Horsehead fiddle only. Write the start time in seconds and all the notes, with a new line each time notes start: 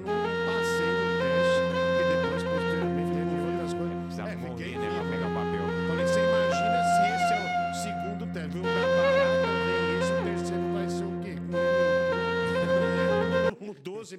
0.07 G#4
0.24 A#4
1.21 C5
1.73 C5
2.23 A#4
2.32 C5
2.37 A#4
2.46 C5
2.57 A#4
2.82 F4
4.75 G#4
5.00 A#4
5.24 G#4
5.68 A#4
5.98 C5
6.52 F5
7.06 F#5
7.21 F5
7.37 F#5
7.51 F5
8.65 A#4
8.83 C5
9.44 A#4
10.01 C5
10.24 F4
11.54 C5
12.12 A#4
12.55 C5
12.66 C5
12.81 A#4 C5
12.96 C5
13.10 G#4
13.21 A#4
13.32 C5
13.45 A#4